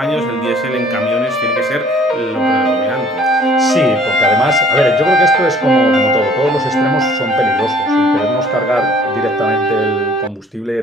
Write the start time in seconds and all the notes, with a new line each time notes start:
Already playing: D#5
0.16 A#3
0.45 C5
0.73 D5
1.01 D#5
1.29 D5
1.56 C5
1.83 D#5
2.10 A#4
2.36 C4
2.65 D#5
2.91 A4
3.18 G5
3.43 C4
3.69 D#5
3.97 F5
4.23 G5
4.49 F5
4.77 D#5
5.05 G5
5.34 A4
5.63 C4
5.93 F5
6.21 A4
6.47 A5
6.74 C4
7.01 F5
7.30 G5
7.59 A5
7.88 D4
8.17 D#5
8.46 C5
8.77 G5
9.05 G4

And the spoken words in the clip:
años el diésel en camiones tiene que ser lo predominante. Sí, porque además, a ver, yo creo que esto es como, como todo, todos los extremos son peligrosos y querernos cargar directamente el combustible